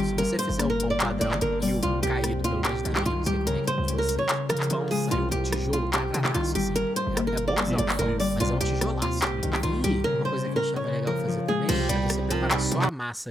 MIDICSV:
0, 0, Header, 1, 7, 480
1, 0, Start_track
1, 0, Key_signature, -3, "minor"
1, 0, Tempo, 410959
1, 213, Time_signature, 4, 2, 24, 8
1, 15056, End_track
2, 0, Start_track
2, 0, Title_t, "Soft synth lead"
2, 0, Program_c, 0, 80
2, 13651, Note_on_c, 0, 67, 104
2, 14328, Note_off_c, 0, 67, 0
2, 14373, Note_on_c, 0, 70, 76
2, 14601, Note_off_c, 0, 70, 0
2, 15056, End_track
3, 0, Start_track
3, 0, Title_t, "Nylon-string guitar"
3, 0, Program_c, 1, 24
3, 0, Note_on_c, 1, 67, 72
3, 187, Note_off_c, 1, 67, 0
3, 211, Note_on_c, 1, 70, 99
3, 425, Note_off_c, 1, 70, 0
3, 451, Note_on_c, 1, 72, 73
3, 790, Note_off_c, 1, 72, 0
3, 814, Note_on_c, 1, 70, 82
3, 1027, Note_off_c, 1, 70, 0
3, 1054, Note_on_c, 1, 74, 82
3, 1392, Note_off_c, 1, 74, 0
3, 1412, Note_on_c, 1, 74, 78
3, 1626, Note_off_c, 1, 74, 0
3, 1655, Note_on_c, 1, 70, 79
3, 1867, Note_off_c, 1, 70, 0
3, 1896, Note_on_c, 1, 74, 70
3, 2108, Note_off_c, 1, 74, 0
3, 2135, Note_on_c, 1, 65, 91
3, 2347, Note_off_c, 1, 65, 0
3, 2367, Note_on_c, 1, 67, 87
3, 2821, Note_off_c, 1, 67, 0
3, 2853, Note_on_c, 1, 65, 91
3, 3066, Note_off_c, 1, 65, 0
3, 3095, Note_on_c, 1, 67, 90
3, 3432, Note_off_c, 1, 67, 0
3, 3453, Note_on_c, 1, 67, 89
3, 3560, Note_off_c, 1, 67, 0
3, 3571, Note_on_c, 1, 65, 84
3, 3785, Note_off_c, 1, 65, 0
3, 3812, Note_on_c, 1, 67, 88
3, 4026, Note_off_c, 1, 67, 0
3, 4049, Note_on_c, 1, 70, 94
3, 4264, Note_off_c, 1, 70, 0
3, 4291, Note_on_c, 1, 72, 80
3, 4631, Note_off_c, 1, 72, 0
3, 4653, Note_on_c, 1, 70, 80
3, 4866, Note_off_c, 1, 70, 0
3, 4888, Note_on_c, 1, 73, 74
3, 5229, Note_off_c, 1, 73, 0
3, 5247, Note_on_c, 1, 70, 85
3, 5701, Note_off_c, 1, 70, 0
3, 5733, Note_on_c, 1, 68, 80
3, 5946, Note_off_c, 1, 68, 0
3, 5969, Note_on_c, 1, 65, 94
3, 6184, Note_off_c, 1, 65, 0
3, 6206, Note_on_c, 1, 67, 88
3, 6660, Note_off_c, 1, 67, 0
3, 6694, Note_on_c, 1, 65, 84
3, 6907, Note_off_c, 1, 65, 0
3, 6932, Note_on_c, 1, 67, 86
3, 7271, Note_off_c, 1, 67, 0
3, 7296, Note_on_c, 1, 67, 81
3, 7401, Note_off_c, 1, 67, 0
3, 7409, Note_on_c, 1, 65, 80
3, 7624, Note_off_c, 1, 65, 0
3, 7651, Note_on_c, 1, 67, 73
3, 7865, Note_off_c, 1, 67, 0
3, 7890, Note_on_c, 1, 70, 100
3, 8105, Note_off_c, 1, 70, 0
3, 8131, Note_on_c, 1, 72, 75
3, 8470, Note_off_c, 1, 72, 0
3, 8492, Note_on_c, 1, 70, 82
3, 8706, Note_off_c, 1, 70, 0
3, 8731, Note_on_c, 1, 74, 83
3, 9070, Note_off_c, 1, 74, 0
3, 9088, Note_on_c, 1, 74, 75
3, 9304, Note_off_c, 1, 74, 0
3, 9331, Note_on_c, 1, 70, 82
3, 9545, Note_off_c, 1, 70, 0
3, 9574, Note_on_c, 1, 74, 67
3, 9787, Note_off_c, 1, 74, 0
3, 9814, Note_on_c, 1, 65, 93
3, 10027, Note_off_c, 1, 65, 0
3, 10050, Note_on_c, 1, 67, 86
3, 10503, Note_off_c, 1, 67, 0
3, 10534, Note_on_c, 1, 65, 88
3, 10747, Note_off_c, 1, 65, 0
3, 10773, Note_on_c, 1, 67, 90
3, 11111, Note_off_c, 1, 67, 0
3, 11133, Note_on_c, 1, 67, 88
3, 11240, Note_off_c, 1, 67, 0
3, 11250, Note_on_c, 1, 65, 88
3, 11465, Note_off_c, 1, 65, 0
3, 11494, Note_on_c, 1, 67, 88
3, 11707, Note_off_c, 1, 67, 0
3, 11728, Note_on_c, 1, 70, 98
3, 11944, Note_off_c, 1, 70, 0
3, 11971, Note_on_c, 1, 72, 77
3, 12310, Note_off_c, 1, 72, 0
3, 12334, Note_on_c, 1, 70, 77
3, 12547, Note_off_c, 1, 70, 0
3, 12571, Note_on_c, 1, 73, 75
3, 12910, Note_off_c, 1, 73, 0
3, 12930, Note_on_c, 1, 70, 89
3, 13382, Note_off_c, 1, 70, 0
3, 13413, Note_on_c, 1, 68, 79
3, 13626, Note_off_c, 1, 68, 0
3, 13649, Note_on_c, 1, 53, 100
3, 13864, Note_off_c, 1, 53, 0
3, 13888, Note_on_c, 1, 55, 85
3, 14341, Note_off_c, 1, 55, 0
3, 14374, Note_on_c, 1, 53, 86
3, 14587, Note_off_c, 1, 53, 0
3, 14609, Note_on_c, 1, 55, 84
3, 14949, Note_off_c, 1, 55, 0
3, 14979, Note_on_c, 1, 55, 81
3, 15056, Note_off_c, 1, 55, 0
3, 15056, End_track
4, 0, Start_track
4, 0, Title_t, "Ambient pad"
4, 0, Program_c, 2, 92
4, 13650, Note_on_c, 2, 67, 92
4, 13651, Note_on_c, 2, 48, 86
4, 13651, Note_on_c, 2, 60, 77
4, 13651, Note_on_c, 2, 63, 80
4, 15056, Note_off_c, 2, 48, 0
4, 15056, Note_off_c, 2, 60, 0
4, 15056, Note_off_c, 2, 63, 0
4, 15056, Note_off_c, 2, 67, 0
4, 15056, End_track
5, 0, Start_track
5, 0, Title_t, "Harp"
5, 0, Program_c, 3, 46
5, 0, Note_on_c, 3, 51, 95
5, 0, Note_on_c, 3, 55, 78
5, 0, Note_on_c, 3, 60, 75
5, 212, Note_on_c, 3, 43, 84
5, 271, Note_off_c, 3, 51, 0
5, 271, Note_off_c, 3, 55, 0
5, 691, Note_on_c, 3, 58, 81
5, 1158, Note_off_c, 3, 43, 0
5, 1172, Note_on_c, 3, 43, 79
5, 1413, Note_on_c, 3, 50, 80
5, 1638, Note_off_c, 3, 50, 0
5, 1652, Note_on_c, 3, 50, 95
5, 1892, Note_on_c, 3, 55, 81
5, 2132, Note_on_c, 3, 48, 96
5, 2191, Note_off_c, 3, 43, 0
5, 2191, Note_off_c, 3, 50, 0
5, 2191, Note_off_c, 3, 55, 0
5, 2276, Note_off_c, 3, 60, 0
5, 2611, Note_on_c, 3, 60, 86
5, 3077, Note_off_c, 3, 48, 0
5, 3091, Note_on_c, 3, 48, 77
5, 3332, Note_on_c, 3, 51, 80
5, 3391, Note_off_c, 3, 48, 0
5, 3559, Note_off_c, 3, 51, 0
5, 3573, Note_on_c, 3, 51, 84
5, 3812, Note_on_c, 3, 55, 77
5, 4053, Note_on_c, 3, 49, 88
5, 4111, Note_off_c, 3, 51, 0
5, 4111, Note_off_c, 3, 55, 0
5, 4123, Note_off_c, 3, 60, 0
5, 4447, Note_off_c, 3, 58, 0
5, 4532, Note_on_c, 3, 61, 77
5, 5000, Note_off_c, 3, 49, 0
5, 5014, Note_on_c, 3, 49, 73
5, 5254, Note_on_c, 3, 53, 79
5, 5479, Note_off_c, 3, 53, 0
5, 5493, Note_on_c, 3, 53, 92
5, 5735, Note_on_c, 3, 56, 81
5, 5973, Note_on_c, 3, 48, 82
5, 6031, Note_off_c, 3, 49, 0
5, 6031, Note_off_c, 3, 53, 0
5, 6031, Note_off_c, 3, 56, 0
5, 6043, Note_off_c, 3, 61, 0
5, 6453, Note_on_c, 3, 60, 75
5, 6918, Note_off_c, 3, 48, 0
5, 6932, Note_on_c, 3, 48, 77
5, 7172, Note_on_c, 3, 51, 75
5, 7231, Note_off_c, 3, 48, 0
5, 7397, Note_off_c, 3, 51, 0
5, 7411, Note_on_c, 3, 51, 94
5, 7650, Note_on_c, 3, 55, 80
5, 7892, Note_on_c, 3, 43, 82
5, 7951, Note_off_c, 3, 51, 0
5, 7951, Note_off_c, 3, 55, 0
5, 8371, Note_on_c, 3, 58, 79
5, 8838, Note_off_c, 3, 43, 0
5, 8852, Note_on_c, 3, 43, 77
5, 9093, Note_on_c, 3, 50, 78
5, 9319, Note_off_c, 3, 50, 0
5, 9333, Note_on_c, 3, 50, 96
5, 9573, Note_on_c, 3, 55, 79
5, 9812, Note_on_c, 3, 48, 95
5, 9871, Note_off_c, 3, 43, 0
5, 9871, Note_off_c, 3, 50, 0
5, 9871, Note_off_c, 3, 55, 0
5, 9957, Note_off_c, 3, 60, 0
5, 10293, Note_on_c, 3, 60, 83
5, 10758, Note_off_c, 3, 48, 0
5, 10772, Note_on_c, 3, 48, 81
5, 11013, Note_on_c, 3, 51, 79
5, 11071, Note_off_c, 3, 48, 0
5, 11238, Note_off_c, 3, 51, 0
5, 11253, Note_on_c, 3, 51, 86
5, 11492, Note_on_c, 3, 55, 74
5, 11732, Note_on_c, 3, 49, 91
5, 11791, Note_off_c, 3, 51, 0
5, 11791, Note_off_c, 3, 55, 0
5, 11803, Note_off_c, 3, 60, 0
5, 12127, Note_off_c, 3, 58, 0
5, 12212, Note_on_c, 3, 61, 76
5, 12678, Note_off_c, 3, 49, 0
5, 12692, Note_on_c, 3, 49, 72
5, 12933, Note_on_c, 3, 53, 81
5, 13158, Note_off_c, 3, 53, 0
5, 13172, Note_on_c, 3, 53, 94
5, 13412, Note_on_c, 3, 56, 78
5, 13653, Note_on_c, 3, 48, 84
5, 13711, Note_off_c, 3, 49, 0
5, 13711, Note_off_c, 3, 53, 0
5, 13711, Note_off_c, 3, 56, 0
5, 13723, Note_off_c, 3, 61, 0
5, 14132, Note_on_c, 3, 60, 83
5, 14599, Note_off_c, 3, 48, 0
5, 14613, Note_on_c, 3, 48, 78
5, 14852, Note_on_c, 3, 51, 75
5, 14911, Note_off_c, 3, 48, 0
5, 15056, Note_off_c, 3, 51, 0
5, 15056, Note_off_c, 3, 60, 0
5, 15056, End_track
6, 0, Start_track
6, 0, Title_t, "808-style bass"
6, 0, Program_c, 4, 38
6, 0, Note_on_c, 4, 31, 108
6, 318, Note_off_c, 4, 31, 0
6, 572, Note_on_c, 4, 31, 99
6, 1379, Note_off_c, 4, 31, 0
6, 1411, Note_on_c, 4, 31, 101
6, 1642, Note_off_c, 4, 31, 0
6, 1652, Note_on_c, 4, 31, 104
6, 2113, Note_off_c, 4, 31, 0
6, 2132, Note_on_c, 4, 36, 114
6, 2363, Note_off_c, 4, 36, 0
6, 2372, Note_on_c, 4, 36, 109
6, 2852, Note_on_c, 4, 39, 104
6, 2870, Note_off_c, 4, 36, 0
6, 3093, Note_on_c, 4, 36, 100
6, 3110, Note_off_c, 4, 39, 0
6, 3321, Note_off_c, 4, 36, 0
6, 3333, Note_on_c, 4, 36, 106
6, 3563, Note_off_c, 4, 36, 0
6, 3573, Note_on_c, 4, 36, 104
6, 3803, Note_off_c, 4, 36, 0
6, 3812, Note_on_c, 4, 37, 108
6, 4158, Note_off_c, 4, 37, 0
6, 4412, Note_on_c, 4, 37, 102
6, 4873, Note_off_c, 4, 37, 0
6, 5253, Note_on_c, 4, 49, 104
6, 5483, Note_off_c, 4, 49, 0
6, 5493, Note_on_c, 4, 49, 107
6, 5954, Note_off_c, 4, 49, 0
6, 5974, Note_on_c, 4, 36, 111
6, 6204, Note_off_c, 4, 36, 0
6, 6213, Note_on_c, 4, 36, 106
6, 7135, Note_off_c, 4, 36, 0
6, 7173, Note_on_c, 4, 48, 107
6, 7403, Note_off_c, 4, 48, 0
6, 7412, Note_on_c, 4, 36, 105
6, 7643, Note_off_c, 4, 36, 0
6, 7652, Note_on_c, 4, 31, 105
6, 7998, Note_off_c, 4, 31, 0
6, 8253, Note_on_c, 4, 31, 99
6, 9059, Note_off_c, 4, 31, 0
6, 9092, Note_on_c, 4, 31, 106
6, 9323, Note_off_c, 4, 31, 0
6, 9332, Note_on_c, 4, 31, 102
6, 9793, Note_off_c, 4, 31, 0
6, 9813, Note_on_c, 4, 36, 110
6, 10043, Note_off_c, 4, 36, 0
6, 10053, Note_on_c, 4, 36, 111
6, 10533, Note_on_c, 4, 39, 101
6, 10550, Note_off_c, 4, 36, 0
6, 10773, Note_on_c, 4, 36, 97
6, 10791, Note_off_c, 4, 39, 0
6, 11001, Note_off_c, 4, 36, 0
6, 11013, Note_on_c, 4, 36, 102
6, 11243, Note_off_c, 4, 36, 0
6, 11253, Note_on_c, 4, 36, 103
6, 11483, Note_off_c, 4, 36, 0
6, 11493, Note_on_c, 4, 36, 102
6, 11723, Note_off_c, 4, 36, 0
6, 13652, Note_on_c, 4, 36, 114
6, 13883, Note_off_c, 4, 36, 0
6, 13892, Note_on_c, 4, 36, 108
6, 14814, Note_off_c, 4, 36, 0
6, 14853, Note_on_c, 4, 48, 108
6, 15056, Note_off_c, 4, 48, 0
6, 15056, End_track
7, 0, Start_track
7, 0, Title_t, "Drums"
7, 213, Note_on_c, 9, 42, 72
7, 330, Note_off_c, 9, 42, 0
7, 453, Note_on_c, 9, 42, 88
7, 570, Note_off_c, 9, 42, 0
7, 693, Note_on_c, 9, 37, 68
7, 694, Note_on_c, 9, 42, 86
7, 810, Note_off_c, 9, 37, 0
7, 811, Note_off_c, 9, 42, 0
7, 933, Note_on_c, 9, 42, 78
7, 1050, Note_off_c, 9, 42, 0
7, 1171, Note_on_c, 9, 42, 77
7, 1172, Note_on_c, 9, 39, 120
7, 1287, Note_off_c, 9, 42, 0
7, 1289, Note_off_c, 9, 39, 0
7, 1413, Note_on_c, 9, 42, 84
7, 1530, Note_off_c, 9, 42, 0
7, 1533, Note_on_c, 9, 39, 69
7, 1650, Note_off_c, 9, 39, 0
7, 1650, Note_on_c, 9, 42, 76
7, 1767, Note_off_c, 9, 42, 0
7, 1893, Note_on_c, 9, 46, 55
7, 2009, Note_off_c, 9, 46, 0
7, 2133, Note_on_c, 9, 42, 72
7, 2250, Note_off_c, 9, 42, 0
7, 2372, Note_on_c, 9, 42, 85
7, 2489, Note_off_c, 9, 42, 0
7, 2612, Note_on_c, 9, 37, 70
7, 2613, Note_on_c, 9, 42, 85
7, 2729, Note_off_c, 9, 37, 0
7, 2730, Note_off_c, 9, 42, 0
7, 2853, Note_on_c, 9, 42, 77
7, 2970, Note_off_c, 9, 42, 0
7, 3090, Note_on_c, 9, 42, 75
7, 3091, Note_on_c, 9, 39, 123
7, 3207, Note_off_c, 9, 42, 0
7, 3208, Note_off_c, 9, 39, 0
7, 3331, Note_on_c, 9, 42, 80
7, 3448, Note_off_c, 9, 42, 0
7, 3452, Note_on_c, 9, 39, 68
7, 3569, Note_off_c, 9, 39, 0
7, 3569, Note_on_c, 9, 42, 75
7, 3686, Note_off_c, 9, 42, 0
7, 3812, Note_on_c, 9, 42, 77
7, 3928, Note_off_c, 9, 42, 0
7, 4051, Note_on_c, 9, 42, 73
7, 4168, Note_off_c, 9, 42, 0
7, 4292, Note_on_c, 9, 42, 85
7, 4409, Note_off_c, 9, 42, 0
7, 4534, Note_on_c, 9, 42, 86
7, 4651, Note_off_c, 9, 42, 0
7, 4774, Note_on_c, 9, 42, 76
7, 4891, Note_off_c, 9, 42, 0
7, 5011, Note_on_c, 9, 42, 79
7, 5012, Note_on_c, 9, 39, 122
7, 5128, Note_off_c, 9, 42, 0
7, 5129, Note_off_c, 9, 39, 0
7, 5252, Note_on_c, 9, 42, 83
7, 5253, Note_on_c, 9, 37, 100
7, 5333, Note_off_c, 9, 42, 0
7, 5333, Note_on_c, 9, 42, 66
7, 5370, Note_off_c, 9, 37, 0
7, 5374, Note_on_c, 9, 39, 68
7, 5413, Note_off_c, 9, 42, 0
7, 5413, Note_on_c, 9, 42, 47
7, 5489, Note_off_c, 9, 42, 0
7, 5489, Note_on_c, 9, 42, 80
7, 5491, Note_off_c, 9, 39, 0
7, 5606, Note_off_c, 9, 42, 0
7, 5733, Note_on_c, 9, 46, 55
7, 5850, Note_off_c, 9, 46, 0
7, 5972, Note_on_c, 9, 42, 74
7, 6089, Note_off_c, 9, 42, 0
7, 6212, Note_on_c, 9, 42, 88
7, 6329, Note_off_c, 9, 42, 0
7, 6452, Note_on_c, 9, 37, 71
7, 6454, Note_on_c, 9, 42, 88
7, 6569, Note_off_c, 9, 37, 0
7, 6571, Note_off_c, 9, 42, 0
7, 6693, Note_on_c, 9, 42, 79
7, 6810, Note_off_c, 9, 42, 0
7, 6931, Note_on_c, 9, 42, 79
7, 6932, Note_on_c, 9, 39, 118
7, 7047, Note_off_c, 9, 42, 0
7, 7049, Note_off_c, 9, 39, 0
7, 7173, Note_on_c, 9, 42, 77
7, 7290, Note_off_c, 9, 42, 0
7, 7294, Note_on_c, 9, 39, 67
7, 7410, Note_on_c, 9, 42, 79
7, 7411, Note_off_c, 9, 39, 0
7, 7527, Note_off_c, 9, 42, 0
7, 7653, Note_on_c, 9, 42, 78
7, 7769, Note_off_c, 9, 42, 0
7, 7892, Note_on_c, 9, 42, 74
7, 8009, Note_off_c, 9, 42, 0
7, 8132, Note_on_c, 9, 42, 85
7, 8249, Note_off_c, 9, 42, 0
7, 8373, Note_on_c, 9, 37, 72
7, 8374, Note_on_c, 9, 42, 87
7, 8490, Note_off_c, 9, 37, 0
7, 8491, Note_off_c, 9, 42, 0
7, 8613, Note_on_c, 9, 42, 74
7, 8729, Note_off_c, 9, 42, 0
7, 8850, Note_on_c, 9, 42, 77
7, 8851, Note_on_c, 9, 39, 120
7, 8967, Note_off_c, 9, 42, 0
7, 8968, Note_off_c, 9, 39, 0
7, 9092, Note_on_c, 9, 42, 80
7, 9209, Note_off_c, 9, 42, 0
7, 9213, Note_on_c, 9, 39, 69
7, 9330, Note_off_c, 9, 39, 0
7, 9331, Note_on_c, 9, 42, 79
7, 9447, Note_off_c, 9, 42, 0
7, 9573, Note_on_c, 9, 46, 57
7, 9690, Note_off_c, 9, 46, 0
7, 9813, Note_on_c, 9, 42, 72
7, 9930, Note_off_c, 9, 42, 0
7, 10053, Note_on_c, 9, 42, 90
7, 10170, Note_off_c, 9, 42, 0
7, 10293, Note_on_c, 9, 37, 67
7, 10295, Note_on_c, 9, 42, 84
7, 10410, Note_off_c, 9, 37, 0
7, 10411, Note_off_c, 9, 42, 0
7, 10534, Note_on_c, 9, 42, 79
7, 10651, Note_off_c, 9, 42, 0
7, 10770, Note_on_c, 9, 42, 77
7, 10772, Note_on_c, 9, 39, 123
7, 10887, Note_off_c, 9, 42, 0
7, 10888, Note_off_c, 9, 39, 0
7, 11012, Note_on_c, 9, 42, 82
7, 11129, Note_off_c, 9, 42, 0
7, 11132, Note_on_c, 9, 39, 66
7, 11249, Note_off_c, 9, 39, 0
7, 11249, Note_on_c, 9, 42, 78
7, 11366, Note_off_c, 9, 42, 0
7, 11492, Note_on_c, 9, 42, 79
7, 11609, Note_off_c, 9, 42, 0
7, 13651, Note_on_c, 9, 42, 74
7, 13651, Note_on_c, 9, 49, 105
7, 13768, Note_off_c, 9, 42, 0
7, 13768, Note_off_c, 9, 49, 0
7, 13892, Note_on_c, 9, 42, 90
7, 14009, Note_off_c, 9, 42, 0
7, 14131, Note_on_c, 9, 37, 73
7, 14132, Note_on_c, 9, 42, 88
7, 14248, Note_off_c, 9, 37, 0
7, 14249, Note_off_c, 9, 42, 0
7, 14372, Note_on_c, 9, 42, 79
7, 14489, Note_off_c, 9, 42, 0
7, 14610, Note_on_c, 9, 42, 79
7, 14611, Note_on_c, 9, 39, 125
7, 14727, Note_off_c, 9, 42, 0
7, 14728, Note_off_c, 9, 39, 0
7, 14851, Note_on_c, 9, 42, 82
7, 14968, Note_off_c, 9, 42, 0
7, 14972, Note_on_c, 9, 39, 69
7, 15056, Note_off_c, 9, 39, 0
7, 15056, End_track
0, 0, End_of_file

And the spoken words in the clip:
Se você fizer o pão padrão e o caído, pelo menos da minha, não sei como é que é de vocês. O pão sai um tijolo quadradaço, assim. É, é bonzão Isso, o pão, isso. mas é um tijolaço. Isso. E uma coisa que eu achava legal fazer também é você preparar só a massa